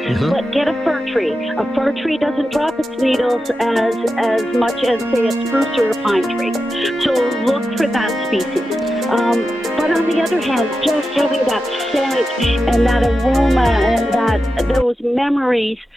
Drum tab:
SH |----------------|xxxxxxxxxxxxxxxx|xxxxxxxxxxxxxxxx|xxxxxxxxxxxxxxxx|
BD |----------------|----------------|----------------|----------------|

SH |xxxxxxxxxxxxxxxx|xxxxxxxxxxxxxxxx|
BD |----------------|o---o---o---o---|